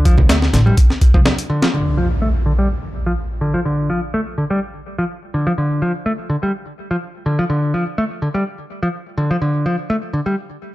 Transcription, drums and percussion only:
0.05 kick loud
0.05 closed hi-hat medium
0.18 kick medium
0.18 low conga medium
0.29 snare loud
0.29 closed hi-hat medium
0.42 snare medium
0.54 snare soft
0.54 closed hi-hat medium
0.67 high conga medium
0.77 kick loud
0.77 closed hi-hat medium
0.90 snare soft
1.01 kick medium
1.01 closed hi-hat medium
1.14 kick medium
1.26 snare loud
1.26 high conga medium
1.38 closed hi-hat medium
1.62 snare loud

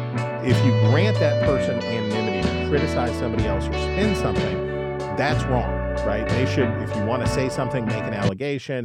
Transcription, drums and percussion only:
0.18 closed hi-hat medium
0.50 snare loud
0.50 closed hi-hat medium
1.14 closed hi-hat medium
1.46 kick medium
1.46 closed hi-hat medium
2.11 closed hi-hat medium
2.43 snare loud
2.43 closed hi-hat medium
3.07 closed hi-hat medium
3.39 kick loud
3.39 closed hi-hat medium
4.04 snare soft
4.04 closed hi-hat soft
4.36 snare loud
4.36 closed hi-hat medium
5.00 closed hi-hat soft
5.32 kick medium
5.32 closed hi-hat medium
5.97 closed hi-hat medium
6.29 snare loud
6.29 closed hi-hat medium
6.93 closed hi-hat medium
7.26 kick loud
7.26 closed hi-hat medium
7.90 closed hi-hat medium
8.22 snare loud
8.22 closed hi-hat medium

